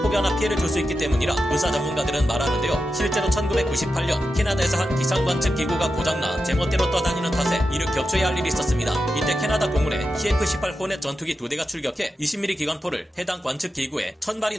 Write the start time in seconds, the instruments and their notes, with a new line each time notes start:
Already playing: nylon-string guitar B3 D4 G4, cavaquinho B4
0.02 upright bass B1, nylon-string guitar B2, recorder D4, cavaquinho E4 G4 B4 D5, pandeiro, maracas, surdo
0.17 nylon-string guitar B3 D4 G4, cavaquinho G4 B4 D5, pandeiro, tamborim, maracas
0.30 cavaquinho A4, pandeiro, maracas, surdo
0.42 cavaquinho G4 B4 D5, pandeiro, tamborim, maracas
0.57 upright bass D#2, nylon-string guitar D#3 C#4 F4 G4, recorder D#4, cavaquinho D#4 G4 C#5 D#5, pandeiro, tamborim, maracas, surdo
0.71 cavaquinho G4 C#5 D#5, pandeiro, maracas
0.83 upright bass A#1, muted cavaquinho stroke, pandeiro
0.95 cavaquinho G4 C#5 D#5, pandeiro, maracas, surdo
1.11 upright bass F2, nylon-string guitar A#2 C#4 F4 G4, cavaquinho D#4 G4 C#5 D#5, recorder F4, pandeiro, tamborim, maracas, surdo
1.26 pandeiro, tamborim, maracas
1.37 upright bass D#2, cavaquinho D#4 G4 A4 C#5 D#5, pandeiro, surdo
1.50 nylon-string guitar C#4 F#4 A4, cavaquinho G4 C#5 D#5, pandeiro, tamborim, maracas, surdo
1.65 upright bass D2, nylon-string guitar D3, cavaquinho F#4 A4 C#5 D5, recorder F#4, pandeiro, maracas, surdo
1.79 cavaquinho A4 C#5 D5, pandeiro, tamborim, maracas
1.91 cavaquinho F#4 A4 C#5 D5, pandeiro, tamborim
2.04 upright bass D3, nylon-string guitar C#4 F#4 A4, cavaquinho F#4 A4 C#5 D5, pandeiro, maracas
2.19 upright bass A1, nylon-string guitar A2, pandeiro, maracas, surdo
2.33 nylon-string guitar C#4 F#4 A4, cavaquinho A4 C#5 D5, pandeiro, tamborim, maracas
2.45 cavaquinho F#4 A4 B4 C#5 D5, pandeiro
2.58 pandeiro, maracas
2.73 upright bass D3, nylon-string guitar D3 C#4 F#4 A4, cavaquinho F#4 A4 C#5 D5, pandeiro, tamborim, maracas, surdo
2.88 pandeiro, maracas
2.99 cavaquinho F#4 A4 C#5 D5, pandeiro, tamborim, surdo
3.12 nylon-string guitar C#4 F#4 A4, cavaquinho F#4 A4 C#5 D5, pandeiro, tamborim, maracas
3.27 upright bass C#2, nylon-string guitar A2, pandeiro, tamborim, maracas, surdo
3.41 nylon-string guitar C#4 F#4 A4, cavaquinho A4 C#5 D5, pandeiro, maracas
3.53 cavaquinho F#4 A4 A#4 C#5 D5, pandeiro
3.66 nylon-string guitar A#3 E4 G4, cavaquinho A4 C#5 D5, pandeiro, tamborim, maracas
3.74 recorder A4
3.81 upright bass C2, nylon-string guitar C3, cavaquinho E4 A#4 C5 E5, recorder G4, pandeiro, maracas, surdo
3.95 cavaquinho A#4 C5 E5, pandeiro, tamborim, maracas
4.08 cavaquinho E4 A#4 C5 E5, pandeiro, tamborim, maracas
4.20 upright bass C3, nylon-string guitar A#3 E4 G4, cavaquinho E4 A#4 C5 E5, pandeiro, maracas
4.36 upright bass G2, nylon-string guitar G2, pandeiro, maracas, surdo
4.49 nylon-string guitar A#3 E4 G4, cavaquinho A#4 C5 E5, pandeiro, tamborim, maracas
4.62 cavaquinho E4 A#4 C5 E5, pandeiro, maracas
4.76 pandeiro, maracas
4.90 nylon-string guitar C3 A#3 E4 G4, upright bass C3, cavaquinho E4 A#4 C5 E5, pandeiro, tamborim, maracas, surdo
5.04 pandeiro, maracas
5.16 cavaquinho E4 A#4 C5 E5, pandeiro, tamborim, maracas, surdo
5.28 nylon-string guitar A#3 E4 G4, cavaquinho E4 G4 A#4 C5 E5, pandeiro, tamborim, maracas
5.37 recorder C5
5.44 upright bass D2, nylon-string guitar G2, recorder A#4, pandeiro, tamborim, maracas, surdo
5.58 nylon-string guitar A#3 E4 G4, cavaquinho A#4 C5 E5, pandeiro, maracas
5.69 cavaquinho E4 A4 A#4 C5 E5, pandeiro, maracas
5.83 nylon-string guitar A3 E4 G4, cavaquinho A#4 C5 E5, pandeiro, tamborim, maracas
5.97 upright bass F2, nylon-string guitar F3, cavaquinho F4 A4 C5 E5, recorder C#5, pandeiro, maracas, surdo
6.02 recorder C5
6.12 cavaquinho A4 C5 E5, pandeiro, tamborim, maracas
6.24 nylon-string guitar A3 E4 G4, cavaquinho F4 A4 C5 E5, pandeiro, tamborim
6.37 upright bass F3, cavaquinho F4 A4 C5 E5, pandeiro, maracas
6.52 upright bass C2, nylon-string guitar C3, recorder A4, pandeiro, maracas, surdo
6.66 nylon-string guitar A3 E4 G4, cavaquinho A4 C5 E5, pandeiro, tamborim, maracas
6.78 cavaquinho F4 A4 B4 C5 E5, pandeiro, maracas
6.91 pandeiro, maracas
7.06 nylon-string guitar F3 A3 E4 G4, upright bass F3, cavaquinho F4 A4 C5 E5, recorder G4, pandeiro, tamborim, maracas, surdo
7.20 pandeiro, maracas
7.32 cavaquinho F4 A4 C5 E5, pandeiro, tamborim, surdo
7.45 nylon-string guitar A3 E4 G4, cavaquinho F4 A4 C5 E5, pandeiro, tamborim, maracas
7.60 upright bass F2, nylon-string guitar C3, pandeiro, tamborim, maracas, surdo
7.74 cavaquinho A4 C5 E5, pandeiro, maracas
7.86 nylon-string guitar A3 E4 G4, cavaquinho F4 A4 C5 E5, pandeiro
8.00 cavaquinho A4 C5 E5, pandeiro, tamborim, maracas
8.13 upright bass D2, nylon-string guitar D3 A3 C4 F#4, cavaquinho D4 C5 D5 F#5, recorder F#4, pandeiro, maracas, surdo
8.29 cavaquinho C5 D5 F#5, pandeiro, tamborim, maracas
8.41 cavaquinho D4 C5 D5 F#5, pandeiro, tamborim, maracas
8.53 upright bass D3, nylon-string guitar A3 C4 F#4, cavaquinho D4 C5 D5 F#5, pandeiro, maracas
8.68 upright bass A1, nylon-string guitar A2, pandeiro, maracas, surdo
8.82 nylon-string guitar A3 C4 F#4, cavaquinho C5 D5 F#5, pandeiro, tamborim, maracas
8.94 cavaquinho D4 B4 C5 D5 F#5, pandeiro
9.07 cavaquinho C5, pandeiro, maracas
9.21 upright bass D3, nylon-string guitar D3 A3 C4 F#4, cavaquinho D4 C5 D5 F#5, pandeiro, tamborim, maracas, surdo
9.36 pandeiro, maracas
9.48 cavaquinho D4 C5 D5 F#5, pandeiro, tamborim, maracas, surdo
9.61 nylon-string guitar A3 C4 F#4, cavaquinho D4 C5 D5 F#5, pandeiro, tamborim, maracas
9.76 upright bass D2, nylon-string guitar A2, recorder A4, pandeiro, tamborim, maracas, surdo
9.90 nylon-string guitar A3 C4 F#4, cavaquinho C5 D5 F#5, pandeiro, maracas
10.02 cavaquinho D4 C5 D5 F#5, pandeiro, maracas
10.15 cavaquinho C5 D5 F#5, pandeiro, tamborim, maracas
10.29 upright bass D2, nylon-string guitar D3 A3 C#4 F#4, cavaquinho F#4 A4 C#5 D5, recorder A4, surdo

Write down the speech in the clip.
혹여나 피해를 줄 수 있기 때문이라 군사 전문가들은 말하는데요. 실제로 1998년 캐나다에서 한 기상 관측 기구가 고장나 제멋대로 떠다니는 탓에 이를 격추해야 할 일이 있었습니다. 이때 캐나다 공군의 CF-18 호넷 전투기 두 대가 출격해 20mm 기관포를 해당 관측 기구에 1000발이